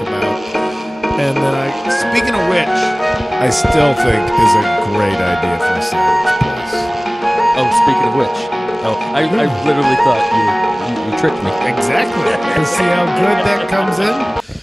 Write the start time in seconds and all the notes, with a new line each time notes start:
Already playing: D#2
0.05 F#3 F#4 F#5, cowbell, high conga, low agogo, short guiro
0.21 D#2 D#4 F#4 A#4, cowbell, high conga, high timbale, long guiro, claves
0.54 D#2 D#4 F#4 A#4, cowbell, high conga, high timbale, long guiro, claves
1.03 D#2 D#4 F#4 A#4, cowbell, high conga, high timbale, long guiro, claves
1.36 D#2 D#4 F#4 A#4, cowbell, high conga, high timbale, long guiro, claves
1.52 F3 F4 F5, cowbell, high conga, low agogo, long guiro
1.69 high conga, low agogo
1.85 F3 F4 C#5 F5, cowbell, high conga, low agogo, short guiro, claves
2.01 A#2 A#3 A#4 C#5, cowbell, high conga, short guiro
2.17 cowbell, high conga, low agogo, long guiro
2.34 A#3 A#4 C#5 D#5, high conga, low agogo, claves
2.50 D#2 F5, cowbell, high conga, short guiro
2.66 F#3 F#4 F#5, cowbell, high conga, low agogo, short guiro
2.83 cowbell, high conga, low agogo, long guiro, claves
2.99 A#3 A#4 D#5, high conga
3.15 cowbell, high conga, low agogo, short guiro
3.31 D#2 F#3 F#4 F#5, high conga, low conga, low agogo, short guiro, claves
3.48 F5, cowbell, high conga, long guiro
3.64 A#3 A#4 D#5, high conga, low agogo
3.80 A#1, cowbell, high conga, low agogo, short guiro, claves
3.96 F3 F4 F5 F#5, cowbell, high conga, short guiro
4.13 F3 F4 F5 G#5, cowbell, low agogo, long guiro
4.29 A#5, high conga, low agogo
4.45 F3 F4 F5, cowbell, high conga, low agogo, short guiro, claves
4.61 F2 A#3 A#4 C#5 F5, cowbell, high conga, short guiro
4.77 cowbell, high conga, low agogo, long guiro
4.94 A#3 A#4 C#5, high conga, low agogo, claves
5.10 D#2 F5, cowbell, high conga, low timbale, short guiro
5.26 F#3 F#4 F5, cowbell, high conga, low agogo, short guiro
5.42 cowbell, high conga, low agogo, long guiro, claves
5.59 A#3 A#4 D#5 F#5, high conga
5.75 G#5, cowbell, high conga, low agogo, short guiro
5.91 D#2 F#3 F#4 F#5 A#5, high conga, low conga, low agogo, short guiro, claves
6.07 cowbell, high conga, low conga, long guiro
6.24 A#3 A#4 D#5 F#5, high conga, low agogo
6.40 A#1, cowbell, high conga, low timbale, low agogo, short guiro, claves
6.57 F3 F4 F5, cowbell, high conga, short guiro
6.73 F3 F4 F5, cowbell, high conga, low agogo, long guiro
6.89 high conga, low agogo
7.06 F3 F4 F5, cowbell, high conga, low agogo, short guiro, claves
7.21 F2 A#3 A#4 C#5 G#5, cowbell, high conga, short guiro
7.38 A#5, cowbell, high conga, low agogo, long guiro
7.55 A#3 A#4 C#5 G#5, high conga, low agogo, claves
7.70 D#2 A#5, cowbell, high conga, short guiro
7.87 F#3 F#4 F#5, cowbell, high conga, low agogo, short guiro
8.03 cowbell, high conga, low agogo, long guiro, claves
8.19 A#3 A#4 D#5, high conga
8.36 cowbell, high conga, low agogo, short guiro
8.52 A#1 F#3 F#4 F#5, high conga, low conga, low agogo, short guiro, claves
8.68 cowbell, high conga, long guiro
8.85 A#3 A#4 D#5, high conga, low agogo
9.00 A#1, cowbell, high conga, low agogo, short guiro, claves
9.17 F3 F4 F5, cowbell, high conga, short guiro
9.33 F3 F4 F5, cowbell, high conga, low agogo, long guiro
9.50 high conga, low agogo
9.66 F3 F4 F5, cowbell, high conga, low agogo, short guiro, claves
9.82 F2 A#3 A#4 C#5 G#5, cowbell, high conga, short guiro
9.98 A#5, cowbell, high conga, low agogo, long guiro
10.15 A#3 A#4 C#5 G#5, high conga, low agogo, claves
10.30 D#2 A#5, cowbell, high conga, low timbale, short guiro
10.47 F#3 F#4 F#5, cowbell, high conga, low agogo, short guiro
10.64 cowbell, high conga, low agogo, long guiro, claves
10.80 A#3 A#4 D#5, high conga
10.96 cowbell, high conga, high timbale, low agogo, short guiro
11.12 D#2 F#3 F#4 F#5, high conga, low conga, high timbale, low agogo, short guiro, claves
11.28 cowbell, high conga, low conga, low timbale, long guiro
11.45 A#2 D#3 F#3 A#3 A#4 D#5, high conga, low agogo
11.60 A#1, cowbell, high conga, low timbale, low agogo, short guiro, claves
11.77 C#3 F3 A#3 F4 F5, cowbell, high conga, low timbale, short guiro
11.93 F3 F4 F5, cowbell, high conga, low agogo, long guiro
12.10 C#3 F3 A#3, high conga, low agogo
12.26 C#4 C#5 C#6, cowbell, high conga, low agogo, short guiro, claves
12.42 F2 F3 A#3 C#4, cowbell, high conga, short guiro
12.58 F4 F5 F6, cowbell, high conga, low agogo, long guiro
12.75 C#3 F3 A#3 C#4 C#5 C#6, high conga, low agogo, claves
12.90 D#2, cowbell, high conga, short guiro
13.07 F#3 G#3 F#4 F#5, cowbell, high conga, low agogo, short guiro
13.23 D#3 F#3 A#3, cowbell, high conga, low agogo, long guiro, claves
13.39 D#3 F#3 A#3 D#4 D#5 D#6, high conga
13.55 cowbell, high conga, low agogo, short guiro
13.71 D#2 D#3 G#3 F#4 F#5 F#6, high conga, low conga, low agogo, short guiro, claves
13.88 cowbell, high conga, low conga, long guiro
14.04 A#2 D#3 F#3 D#4 D#5 D#6, high conga, low agogo
14.20 A#1, cowbell, high conga, low timbale, low agogo, short guiro, claves
14.36 A#3 A#4 A#5, cowbell, high conga, short guiro